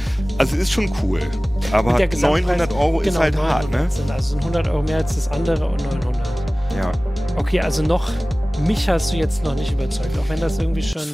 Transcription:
Already playing: G2 D3 G4 C5 F5 A#5
0.06 kick, closed hi-hat
0.18 G1 G3
0.29 G1 A3, open hi-hat
0.41 G1 F3, closed hi-hat
0.52 D4, kick, closed hi-hat
0.64 G1
0.75 G1 A3, open hi-hat
0.87 G1 G3, closed hi-hat
0.98 G3, kick, closed hi-hat
1.10 G1
1.21 G1 A#3, open hi-hat
1.33 G1 A3, closed hi-hat
1.44 kick, closed hi-hat
1.56 G1 G3
1.67 G1 A3, open hi-hat
1.79 G1 F3, closed hi-hat
1.90 D4, kick, closed hi-hat
2.02 G1
2.13 G1 A3, open hi-hat
2.25 G1 G3, closed hi-hat
2.35 G3, kick, closed hi-hat
2.48 G1, open hi-hat
2.58 G1 A#3, open hi-hat
2.70 G1 A3, closed hi-hat
2.81 kick, closed hi-hat
2.93 G1 G3
3.04 G1 A3, open hi-hat
3.16 G1 F3, closed hi-hat
3.27 D4, kick, closed hi-hat
3.39 G1
3.50 G1 A3, open hi-hat
3.62 G1 G3, closed hi-hat
3.73 G3, kick, closed hi-hat
3.85 G1
3.96 G1 A#3, open hi-hat
4.08 G1 A3, closed hi-hat
4.19 G5, kick, closed hi-hat
4.31 G1 G3
4.42 G1 A3, open hi-hat
4.54 G1 F3, closed hi-hat
4.64 D4, kick, closed hi-hat
4.77 G1
4.87 G1 A3, open hi-hat
4.99 G1 G3, closed hi-hat
5.10 G3, kick, closed hi-hat
5.22 G1
5.33 G1 A#3, open hi-hat
5.45 G1 A3, closed hi-hat
5.56 kick, closed hi-hat
5.68 G1 G3
5.79 G1 A3, open hi-hat
5.91 G1 F3, closed hi-hat
6.02 D4, kick, closed hi-hat
6.14 G1, open hi-hat
6.25 G1 A3, open hi-hat
6.37 G1 G3, closed hi-hat
6.48 G3, kick, closed hi-hat
6.60 G1
6.71 G1 A#3, open hi-hat
6.83 G1 A3, closed hi-hat
6.93 kick, closed hi-hat
7.06 G1 G3
7.16 G1 A3, open hi-hat
7.28 G1 F3, closed hi-hat
7.39 D4, kick, closed hi-hat
7.51 G1
7.62 G1 A3, open hi-hat
7.74 G1 G3, closed hi-hat
7.85 G3, kick, closed hi-hat
7.97 G1
8.08 G1 A#3, open hi-hat
8.20 G1 A3, closed hi-hat
8.31 kick, closed hi-hat
8.43 G1 G3
8.54 G1 A3, open hi-hat
8.66 G1 F3, closed hi-hat
8.77 D4, kick, closed hi-hat
8.89 G1
9.00 G1 A3, open hi-hat
9.12 G1 G3, closed hi-hat
9.23 G3, kick, closed hi-hat
9.35 G1
9.45 G1 A#3, open hi-hat
9.57 G1 A3, open hi-hat
9.68 kick, closed hi-hat
9.80 G1 G3, open hi-hat
9.91 G1 A3, open hi-hat
10.03 G1 F3, closed hi-hat
10.14 D4, kick, closed hi-hat
10.26 G1
10.37 G1 A3, open hi-hat
10.49 G1 G3, closed hi-hat
10.60 G2 D3, kick, closed hi-hat
10.72 G1 G3
10.83 G1 A3, open hi-hat

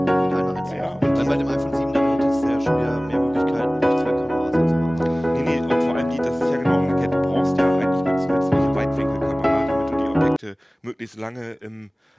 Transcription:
Already playing: F#1 F#2
0.07 C#4 F#4 A#4 C#5
0.31 C#4 F#4 A#4 C#5
0.55 F#5 A#5
0.79 D#5 F#5
1.02 C#2 C#3 C#4 E4 G#4 C#5
1.26 C#4 E4 G#4 B4
1.49 C#4 E4 G#4 C#5
1.73 C#4 E4 G#4 C#5
1.95 C#4 E4 G#4 C#5
2.19 C#4 E4 G#4 C#5
2.43 C#4 E4 G#4 C#5
2.66 D#2 D#3 C#4 D#4 F#4 B4
3.13 C#4 D#4 F#4 B4
3.35 C#4 D#4 F#4 A#4
3.59 C#4 D#4 F#4 B4
3.82 C#4 D#4 F#4 B4
4.05 C#4 D#4 F#4 B4
4.29 C#4 D#4 F#4 B4
4.53 E2 E3 B3 E4 G4 B4
4.59 G#4
5.00 B3 E4 G#4 B4
5.24 B3 E4 G#4 B4
5.46 B3 E4 G#4 B4
5.70 B3 E4 G#4 B4
5.95 B3 E4 G#4 C#5
6.18 B3 E4 G#4 B4
6.41 B3 E4 G#4 B4
6.65 F#1 F#2 C#4 F#4 A#4 C#5
6.88 C#4 F#4 A#4 C#5
7.11 C#4 F#4 A#4 C#5
7.35 C#4 F#4 A#4 C#5
7.58 C#4 F#4 A#4 C#5
7.82 C#4 F#4 A#4 C#5
8.05 C#4 F#4 A#4 E5
8.29 C#4 F#4 A#4 C#5
8.52 C#2 C#3 C#4 E4 G#4 C#5
8.75 C#4 E4 G#4 C#5
8.97 C#4 E4 G#4 C#5
9.21 C#4 E4 G#4 C#5
9.44 C#4 E4 G#4 E5
9.68 C#4 E4 G#4 C#5
9.92 C#4 E4 G#4 C#5
10.15 D#2 D#3 C#4 D#4 F#4 A#4
10.21 B4

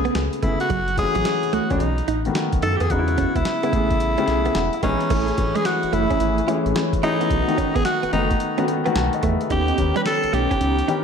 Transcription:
Already playing: C#3 A3 B3 G#4
0.05 B3, closed hi-hat
0.15 C#2, snare, clap, closed hi-hat
0.33 closed hi-hat
0.43 G1 C#3 A3 B3 E4 G#4, kick, closed hi-hat
0.60 F#4, closed hi-hat
0.70 F#1 F#3, kick, closed hi-hat
0.88 closed hi-hat
0.98 E3 A3 C#4 F#4 G#4, muted clean electric guitar stroke, kick, closed hi-hat
1.15 A1 F#3, closed hi-hat
1.25 muted clean electric guitar stroke, snare, clap, closed hi-hat
1.43 closed hi-hat
1.53 C#2 A3 F#4, closed hi-hat
1.70 C#2 E3 A3 C#4 D#4 F#4, kick, closed hi-hat
1.80 B1, closed hi-hat
1.98 closed hi-hat
2.08 A1 D#4, closed hi-hat
2.25 D#3 A3 B3 F#4, closed hi-hat
2.35 muted clean electric guitar stroke, snare, clap, closed hi-hat
2.53 B1, kick, closed hi-hat
2.62 F#2 D#4 A4, closed hi-hat
2.76 G4, closed hi-hat
2.81 F2 B3 G#4
2.90 E2 C#3 G#3 B3 D#4 F#4, kick, closed hi-hat
2.99 E4
3.08 muted clean electric guitar stroke, closed hi-hat
3.18 C#4, kick, closed hi-hat
3.35 C#2 B3 E4, kick, closed hi-hat
3.45 muted clean electric guitar stroke, snare, clap, closed hi-hat
3.63 C#3 G#3 B3 E4, closed hi-hat
3.73 A1 C#3 A3 B3 G#4, kick, closed hi-hat
3.91 kick, closed hi-hat
4.00 closed hi-hat
4.18 C#3 A3 B3 C#4 G4, closed hi-hat
4.26 B1 G#4 G#5, muted clean electric guitar stroke, snare, closed hi-hat
4.45 B3, closed hi-hat
4.55 E1 F#5, snare, clap, closed hi-hat
4.73 E5, closed hi-hat
4.83 A#1 E3 G#3 B3 C#4 D#4 G#4 D#5, kick, closed hi-hat
5.01 closed hi-hat
5.10 A1 A3 C#4 E4 G#4, kick, closed hi-hat, crash
5.28 closed hi-hat
5.38 A1 E3 A3 C#4 G#4, muted clean electric guitar stroke, kick, closed hi-hat
5.55 G#3 G#4, closed hi-hat
5.65 F#4, muted clean electric guitar stroke, snare, clap, closed hi-hat
5.83 F#1, closed hi-hat
5.93 F#1 A3 C#4 E4 G#4, closed hi-hat
6.10 C#4, kick, closed hi-hat
6.20 G#1 A3 C#4 E4 G#4, closed hi-hat
6.38 closed hi-hat
6.47 E3 A3 C#4 E4 G#4, closed hi-hat
6.66 A1 A3 C#4 E4 G#4, closed hi-hat
6.76 muted clean electric guitar stroke, snare, clap, closed hi-hat
6.93 kick, closed hi-hat
7.03 E3 A3 C#4 D#4 E4 G#4, closed hi-hat
7.21 B3, closed hi-hat
7.30 B1 A3 B3 D#4 F#4, kick, closed hi-hat
7.48 D#3 A3 B3 F#4, muted clean electric guitar stroke, closed hi-hat
7.58 C#4, kick, closed hi-hat
7.75 A1 B3 G#4, kick, closed hi-hat
7.85 F#4, muted clean electric guitar stroke, snare, clap, closed hi-hat
8.03 F#1 B3, closed hi-hat
8.13 F#1 D#3 A3 B3 D#4 F#4, closed hi-hat
8.31 kick, closed hi-hat
8.40 closed hi-hat
8.58 D#3 A3 B3 C#4 D#4 F#4, closed hi-hat
8.68 muted clean electric guitar stroke, closed hi-hat
8.85 D#3 A3 B3 F#4, closed hi-hat
8.95 B1 A5, snare, clap, closed hi-hat
9.13 B4 D#5, closed hi-hat
9.23 E2 A3 G#4 B4 E5, kick, closed hi-hat
9.41 F#4 A4, closed hi-hat
9.50 D#2 B3 C#4 D#4 G4, kick, closed hi-hat
9.68 closed hi-hat
9.78 D#2 D#3 B3 C#4 G4, muted clean electric guitar stroke, kick, closed hi-hat
9.96 G3 B4, closed hi-hat
10.06 A4, muted clean electric guitar stroke, snare, clap, closed hi-hat
10.23 B1, closed hi-hat
10.33 B1 A3 B3 C#4 D#4 G4, closed hi-hat
10.51 C#4, kick, closed hi-hat
10.60 C#2 B3 C#4 D#4 G4, closed hi-hat
10.79 closed hi-hat
10.88 D#3 B3 C#4 D#4 G4, closed hi-hat

